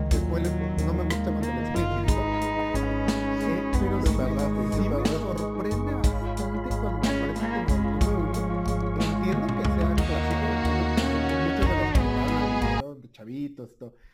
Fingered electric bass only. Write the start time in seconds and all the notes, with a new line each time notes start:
0.11 D#2
0.77 D#2
1.76 F#1
2.09 G#1
2.74 G#1
3.73 F#1
4.06 G#1
4.73 G#1
5.72 F#1
6.04 G#1
6.70 G#1
7.68 F#1
8.01 G#1
8.66 G#1
9.65 C#2
9.98 D#2
10.64 D#2
11.62 F#1
11.95 G#1
12.61 G#1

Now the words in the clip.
spoiler, no me gusta Guantelete del Infinito. Eh, pero Te sí, tardaste, me, sí sorprende bastante cuando aparece como el número uno. Entiendo que sea clásica, entiendo que pues a lo mejor muchos de los que votaron la leyeron de chavitos, todo.